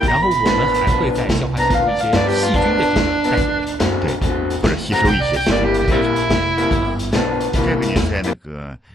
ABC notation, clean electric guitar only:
X:1
M:4/4
L:1/8
Q:"Swing" 1/4=144
K:Gmix
V:1 name="Clean electric guitar"
z2 [G,,F,B,D] z [G,,F,B,D] z2 [G,,F,B,D] | z2 [G,,F,B,D] z [G,,F,B,D] z2 [G,,F,B,D] | z2 [D,A,C^F] z [D,A,CF] z2 [D,A,CF] | z2 [C,G,_B,E] z [C,G,B,E] z2 [C,G,B,E] |
z2 [G,,F,B,D] z [C,G,_B,E] z2 [C,G,B,E] |]